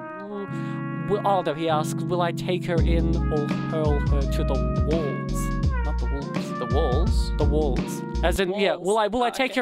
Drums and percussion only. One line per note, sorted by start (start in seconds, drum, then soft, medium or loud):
2.78 kick loud
2.78 closed hi-hat medium
2.99 closed hi-hat soft
3.13 closed hi-hat medium
3.37 closed hi-hat soft
3.49 finger snap medium
3.49 snare loud
3.49 closed hi-hat medium
3.70 closed hi-hat soft
3.85 kick medium
3.85 closed hi-hat medium
4.07 kick medium
4.07 closed hi-hat medium
4.21 closed hi-hat medium
4.55 closed hi-hat medium
4.76 kick medium
4.76 closed hi-hat soft
4.91 finger snap medium
4.91 snare loud
4.91 closed hi-hat medium
5.29 closed hi-hat medium
5.51 closed hi-hat soft
5.63 kick loud
5.63 closed hi-hat medium
5.85 closed hi-hat soft
5.99 closed hi-hat medium
6.22 closed hi-hat medium
6.34 finger snap medium
6.34 snare loud
6.34 closed hi-hat medium
6.55 closed hi-hat soft
6.70 kick medium
6.70 closed hi-hat medium
6.92 kick medium
6.92 closed hi-hat medium
7.06 kick loud
7.06 closed hi-hat medium
7.40 kick medium
7.40 closed hi-hat medium
7.62 closed hi-hat soft
7.76 finger snap medium
7.76 snare loud
7.76 closed hi-hat medium
8.15 closed hi-hat medium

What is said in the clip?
w- w- Oh no, he asks, "Will I take her in or hurl her to the walls?" Not the wolves, the walls. the walls. As in, yeah, will I will I Oh, take okay.